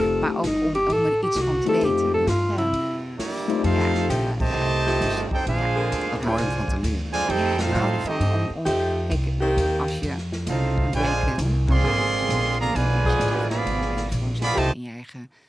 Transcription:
Already playing: F1 A3 C4 D#4 F4 G4
0.01 A4
0.28 C4, muted upright bass stroke
0.43 G1 D#4, kick, snare, hi-hat pedal, ride
0.75 G4, ride
0.90 A1 A4, kick, ride
1.23 G4
1.35 C2, kick, snare, hi-hat pedal, ride
1.41 F#4
1.66 A3 C4 D#4 F4 G4 A4, ride
1.80 F2, kick, ride
1.85 G4
2.14 A4
2.26 G2 F4, kick, snare, hi-hat pedal, ride
2.58 E4, ride
2.73 kick, ride
3.16 G3 A#3 D4 E4 G4 D5, kick, snare, hi-hat pedal, ride
3.48 A3 C4 D#4 F4 G4, ride
3.63 F2 A3 C4 D#4 F4 A4 C5 F5, kick, ride
3.79 snare
3.94 snare
4.09 A#1 F3 A3 D#4 G4, kick, hi-hat pedal, ride
4.40 C3 D#3 A3 G4 C5 D#5 A5, kick, crash
4.54 C2
4.86 F3 A3 D#4 G4, snare
5.01 G1, kick, hi-hat pedal, ride
5.31 C4 D#4 G4 A4 C5 G5, muted upright bass stroke, kick
5.45 A#1 G#3 D4 F4 G#4 C5 F5, kick, ride
5.76 D3 A#3 C4 G#4
5.92 D2, kick, hi-hat pedal, ride
6.21 D3 F3 G#3 F4 C5 D5 G#5, ride
6.37 C2, kick, snare, ride
6.67 muted upright bass stroke, kick
6.83 D2, kick, hi-hat pedal, ride
7.12 D3 F3 G#3 F4 C5 D5 G#5, ride
7.26 F2 C4 D#4 G4 A4 C5 G5, kick, ride
7.58 A3 C4 D#4 F4 A4 C5 F5, snare, ride
7.74 A2, hi-hat pedal
8.04 A3 C4 D#4 G4 A4 D#5, muted upright bass stroke, ride
8.20 G2, kick, ride
8.50 muted upright bass stroke
8.65 F2 F3 A3 D#4 G4, kick, hi-hat pedal, ride
9.10 C2, kick, ride
9.40 D#3 A#3 C4 G4
9.56 D#2, kick, hi-hat pedal, ride
9.88 ride
10.02 F2, kick, ride
10.18 snare
10.32 snare
10.46 C2 A3 C4 D#4 F4 A4 C5 F5, kick, hi-hat pedal, ride
10.78 kick
10.92 A#1 D3 F3 G#3 F4 C5 D5 G#5, kick, ride
11.23 kick
11.38 C2, kick, hi-hat pedal, ride
11.68 F3 G#3 C4 G#4 D5 F5 C6, kick, crash
11.84 G#1 D3 A#3 C4 G#4
12.29 A#1, kick, hi-hat pedal, ride
12.59 D3 F3 A#3 G#4 D5 F5 A#5
12.74 B1 D3 F3 G#3 F4 B4 D5 G#5, kick, ride
13.05 F3 B3 D4 G#4, kick
13.20 A1, kick, hi-hat pedal, ride
13.50 F3 G#3 B3 G#4 D5 F5 B5, snare, ride
13.65 G#1, kick, ride
13.82 snare
13.97 snare
14.11 A#1, kick, hi-hat pedal, ride
14.40 F3 G#3 B3 G#4 D5 F5 B5, snare, ride
14.56 C2 C3 D#3 F3 A3 D#4 G4 C5 D#5 A5, kick, ride

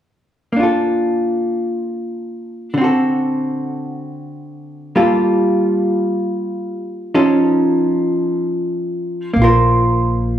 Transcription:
0.53 A#3 D4
0.60 F4 A4
2.74 D3 C4
2.81 F#4 A4
4.96 G3 A#3 F4 A4
7.15 F3 C#4 D#4 A4
9.34 A#1 A#3
9.42 F4 A#4 C5

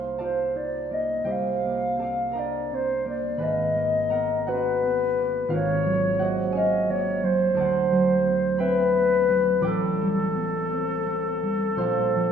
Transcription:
Already playing: C2 A#3 C4 D#4 C5 D5 F5 G5 A5 A#5 C6 D6
0.18 F4 A4 C5 D5 F5 A5
0.55 D#4 D5
0.91 A#3 D#5
1.24 C2 G4 C5 D#5 G5
1.30 F5
1.65 A#3
1.97 C4 A4 A5
2.01 D5 F5
2.31 D4 A#4 D#5 A#5
2.37 D5 G5
2.70 C4 C5
3.05 A#3 D5
3.37 G#1 B4 G#5 B5
3.42 D#5 F5
3.76 A#3
4.10 B3 A#4 D#5 F#5 A#5
4.47 C#4 F#4 B4 D#5 F#5
4.83 B3
5.18 A#3
5.48 G#1 F4 F5
5.52 A#4 C#5
5.86 F#3
6.18 A#3 F#4 C5 F#5
6.22 D#5
6.50 C#4 G#4 G#5
6.55 C#5 D#5 F5
6.89 A#3 C#5
7.23 F#3 C5
7.54 D2 A4 D5 A5
7.60 F#5
7.92 F#3
8.26 B3
8.58 C4 B4 E5 G5 B5
8.95 B3
9.29 F#3
9.61 A1 D5 G5 B5 D6
9.65 A4
9.99 G3
10.34 B3
10.72 C4
11.06 B3
11.43 G3
11.76 A#1 C5 F5 C6
11.81 A5
12.16 F3

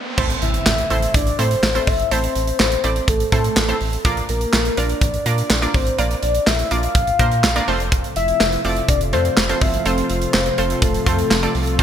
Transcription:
Already playing: riser
0.18 A1 A3 C4 E4 A4 C5, kick, crash, impact
0.30 closed hi-hat
0.42 A1 E5, closed hi-hat
0.54 closed hi-hat
0.66 A1, snare, clap
0.78 closed hi-hat
0.90 A1 A3 C4 E4 A4 C5, closed hi-hat
1.02 closed hi-hat
1.14 A1 D5, kick, closed hi-hat
1.27 closed hi-hat
1.39 A2 A3 C4 E4 A4 C5, closed hi-hat
1.51 closed hi-hat
1.63 A1, snare, clap
1.75 A3 C4 E4 A4 C5, closed hi-hat
1.87 G1 E5, kick, open hi-hat
2.00 closed hi-hat
2.11 A1 A3 C4 E4 A4 C5, closed hi-hat
2.24 closed hi-hat
2.35 A1, closed hi-hat
2.47 closed hi-hat
2.60 A1 C5, snare, clap
2.72 closed hi-hat
2.84 A1 A3 C4 E4 A4 D5, closed hi-hat
2.96 closed hi-hat
3.08 A1 A4, kick, closed hi-hat
3.20 closed hi-hat
3.32 A2 A3 C4 E4 A4 C5, kick, closed hi-hat
3.44 closed hi-hat
3.57 A1, snare, clap
3.69 A3 C4 E4 A4 C5, closed hi-hat
3.81 A1, open hi-hat
3.93 closed hi-hat
4.05 A#1 A#3 D4 F4 A#4 D5, kick, closed hi-hat
4.17 closed hi-hat
4.29 A#1 A#4, closed hi-hat
4.41 closed hi-hat
4.53 A#1, snare, clap
4.65 closed hi-hat
4.77 A#1 A#3 D4 F4 A#4 D5, closed hi-hat
4.89 closed hi-hat
5.01 A#1, kick, closed hi-hat
5.14 closed hi-hat
5.26 A#2 A#3 D4 F4 A#4 D5, closed hi-hat
5.38 closed hi-hat
5.50 A#1, snare, clap
5.62 A#3 D4 F4 A#4 D5, closed hi-hat
5.74 A1 C5, kick, open hi-hat
5.87 closed hi-hat
5.98 A#1 A#3 D4 F4 A#4 D5, closed hi-hat
6.11 closed hi-hat
6.23 A#1 D5, closed hi-hat
6.35 closed hi-hat
6.47 A#1 E5, snare, clap
6.59 closed hi-hat
6.71 A#1 A#3 D4 F4 A#4 D5 F5, closed hi-hat
6.83 closed hi-hat
6.95 A#1, kick, closed hi-hat
7.07 closed hi-hat
7.19 A#2 A#3 D4 F4 A#4 C5, kick, closed hi-hat
7.32 closed hi-hat
7.44 A#1, snare, clap
7.56 A#3 D4 F4 A#4 D5, closed hi-hat
7.68 F1 A3 C4 F4 A4 C5, open hi-hat
7.80 closed hi-hat
7.92 C3 F3 A3 F4, kick, closed hi-hat
8.04 closed hi-hat
8.16 F1 E5, closed hi-hat
8.28 closed hi-hat
8.40 F1, snare, clap
8.52 closed hi-hat
8.65 F1 A3 C4 F4 A4 D5 E5, open hi-hat
8.77 closed hi-hat
8.89 F1 D5, kick, closed hi-hat
9.01 closed hi-hat
9.13 F2 A3 C4 F4 A4 C5, closed hi-hat
9.25 closed hi-hat
9.37 F1, snare, clap
9.49 A3 C4 F4 A4 C5, closed hi-hat
9.61 G1 E5, kick, open hi-hat
9.74 closed hi-hat
9.86 F1 A3 C4 F4 A4 C5, closed hi-hat
9.98 closed hi-hat
10.10 F1, closed hi-hat
10.22 closed hi-hat
10.34 F1 C5, snare, clap
10.46 closed hi-hat
10.58 F1 A3 C4 F4 A4 C5, closed hi-hat
10.70 closed hi-hat
10.82 F1 A4, kick, closed hi-hat
10.94 closed hi-hat
11.06 F2 A3 C4 F4 A4 C5, kick, closed hi-hat
11.19 closed hi-hat
11.31 F1, snare, clap
11.43 A3 C4 F4 A4 D5, closed hi-hat
11.55 C2, open hi-hat
11.67 closed hi-hat
11.79 D2 C4 D4 F4 A4 C5, kick, closed hi-hat

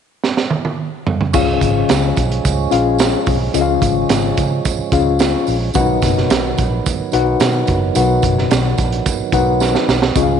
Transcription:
0.24 snare
0.37 snare
0.51 high tom
0.65 high tom
1.07 floor tom
1.21 floor tom
1.33 C#2 C#3 F3 G#3 C#4 F4 G#4 F5, kick, crash, tambourine
1.61 G#1, kick, closed hi-hat, tambourine
1.89 C#2, snare, closed hi-hat, tambourine
2.16 B1, kick, closed hi-hat, tambourine
2.32 closed hi-hat
2.45 C#2, kick, closed hi-hat, tambourine
2.71 A#1 C#4 F4 G#4 F5, closed hi-hat, tambourine
2.98 snare, closed hi-hat, tambourine
3.26 B1, kick, open hi-hat, tambourine
3.54 C#2 C#3 C#4 F4 G#4 D#5, closed hi-hat, tambourine
3.61 F5
3.82 G#1, kick, closed hi-hat, tambourine
4.09 G#1, snare, closed hi-hat, tambourine
4.37 C#3, kick, closed hi-hat, tambourine
4.65 kick, closed hi-hat, tambourine
4.79 muted fingered electric bass stroke
4.92 C#2 C#4 F4 G#4 F5, kick, closed hi-hat, tambourine
5.19 snare, closed hi-hat, tambourine
5.47 A#1, open hi-hat, tambourine
5.74 B1 B2 D#3 F#3 C#4 F#4 B4 F#5, kick, closed hi-hat, tambourine
5.78 B3 D#4
6.02 F#1, kick, snare, closed hi-hat, tambourine
6.18 snare
6.30 B1, snare, closed hi-hat, tambourine
6.58 A#1, kick, closed hi-hat, tambourine
6.86 kick, closed hi-hat, tambourine
7.00 muted fingered electric bass stroke
7.12 B1 D#4 F#4 B4 F#5, closed hi-hat, tambourine
7.40 B2, snare, closed hi-hat, tambourine
7.67 F#1, kick, closed hi-hat, tambourine
7.95 B1 B2 D#4 F#4 B4 F#5, closed hi-hat, tambourine
8.22 F#1, kick, closed hi-hat, tambourine
8.39 snare
8.51 B1, snare, closed hi-hat, tambourine
8.78 A#1, kick, closed hi-hat, tambourine
8.92 closed hi-hat
9.06 kick, closed hi-hat, tambourine
9.20 muted fingered electric bass stroke
9.32 B1 D#4 F#4 B4 F#5, kick, closed hi-hat, tambourine
9.60 snare, tambourine
9.75 snare
9.88 B1, snare, tambourine
10.02 snare
10.16 C#2 C#3 F3 G#3 C#4 F4 G#4 D#5, kick, closed hi-hat, tambourine
10.23 F5

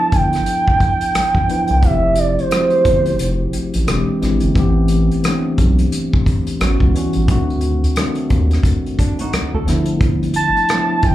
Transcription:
Already playing: F3 B3 D4 E4 A4 A5
0.12 G1 G5, kick, closed hi-hat
0.33 cross-stick, closed hi-hat
0.46 closed hi-hat
0.68 kick
0.80 kick, closed hi-hat
1.01 closed hi-hat
1.15 A1, cross-stick, closed hi-hat
1.35 A1, kick
1.48 F3 B3 D4 E4 B4, closed hi-hat
1.68 C2, closed hi-hat
1.82 F1 F3 A3 C4 E4 G4 E5, kick, closed hi-hat
2.15 D5, closed hi-hat
2.39 C5, closed hi-hat
2.50 F3 A3 C4 E4 F#4, cross-stick, closed hi-hat
2.60 G4
2.70 closed hi-hat
2.85 G1, kick, closed hi-hat
3.06 closed hi-hat
3.19 F1, closed hi-hat
3.53 A1, closed hi-hat
3.74 A1, closed hi-hat
3.87 E1 E3 G#3 C4 D4 G4, cross-stick, closed hi-hat
4.21 G#1 E3 G#3 C4 D4 E4, cross-stick, closed hi-hat
4.40 G1, closed hi-hat
4.55 A1 E3 A3 B3 C4 G4, kick, closed hi-hat
4.88 closed hi-hat
5.11 closed hi-hat
5.23 E3 A3 B3 C4 D4, cross-stick, closed hi-hat
5.58 B1, kick, closed hi-hat
5.79 closed hi-hat
5.92 closed hi-hat
6.13 kick
6.26 kick, closed hi-hat
6.47 closed hi-hat
6.60 A1 E3 G3 B3 C#4 F#4, cross-stick, closed hi-hat
6.80 C#2, kick
6.94 E3 G3 B3 C#4 F#4, closed hi-hat
7.13 A1, closed hi-hat
7.28 D2 D#3 A3 C4 D4 F#4, kick, closed hi-hat
7.50 closed hi-hat
7.61 closed hi-hat
7.84 closed hi-hat
7.96 D#3 A3 C4 D4 A4, cross-stick, closed hi-hat
8.15 closed hi-hat
8.30 D#2, kick, closed hi-hat
8.51 cross-stick, closed hi-hat
8.63 kick, closed hi-hat
8.86 closed hi-hat
8.99 D4, kick, closed hi-hat
9.19 D#4 F#4, closed hi-hat
9.33 D2, cross-stick, closed hi-hat
9.54 D2 F#4 A4
9.66 G1 F3 A3 B3 D4 E4, cross-stick, closed hi-hat
9.86 closed hi-hat
10.01 kick, closed hi-hat
10.23 closed hi-hat
10.34 A5, closed hi-hat
10.57 closed hi-hat
10.69 F3 A3 B3 D4 E4, cross-stick, closed hi-hat
11.03 G1 G5, kick, closed hi-hat

